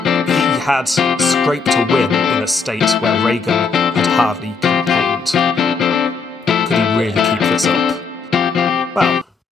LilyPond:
\new Staff \with { instrumentName = "Clean electric guitar" } { \time 4/4 \key f \major \tempo 4 = 130 <f c' d' a'>16 r16 <f c' d' a'>16 <c' d' a'>16 r4 <f c' f' g'>16 r16 <f c' g'>16 <c' f' g'>16 r8 <c' f' g'>16 r16 | <f c' d' a'>16 r16 <f c' d' a'>16 <c' d' a'>16 r4 <f a e' a'>16 r16 <f a e' a'>16 <a e' a'>16 r8 <f e' a'>16 r16 | <f c' d' a'>16 r16 <f c' d' a'>16 <c' d' a'>16 r4 <f c' f' g'>16 r16 <f c' f' g'>16 <f' g'>16 r8 <f c' f' g'>16 r16 | <f c' d' a'>16 r16 <f c' d' a'>16 <c' d' a'>16 r4 <f a e' a'>16 r16 <f a e' a'>16 <a e' a'>16 r8 <f a e' a'>16 r16 |
<f c' d' a'>16 r16 <f c' d' a'>16 <c' d' a'>16 r4 <f c' f' g'>16 r16 <f c' f' g'>16 <c' g'>16 r8 <f c' g'>16 r16 | }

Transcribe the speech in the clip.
he had scraped a win in a state where Reagan had hardly campaigned. Could he really Yeah. keep this up? Well,